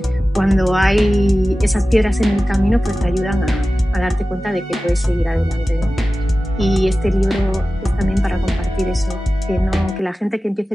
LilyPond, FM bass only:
\new Staff \with { instrumentName = "FM bass" } { \clef bass \time 4/4 \key b \minor \tempo 4 = 96 b,,16 r16 fis,,16 b,,16 r16 b,,16 b,,4 b,,4~ b,,16 r16 | b,,16 r16 fis,,16 b,,16 r16 b,,16 b,,4 r4. | a,,16 r16 e,16 a,,16 r16 a,,16 a,,4 a,,4~ a,,16 r16 | e,,16 r16 b,,16 e,,16 r16 e,,16 e,,4 r8. e,,16 e,16 r16 | }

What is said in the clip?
cuando hay esas piedras en el camino, pues te ayudan a, a darte cuenta de que puedes seguir adelante, ¿no? Y este libro es también para compartir eso, que, no, que la gente que empiece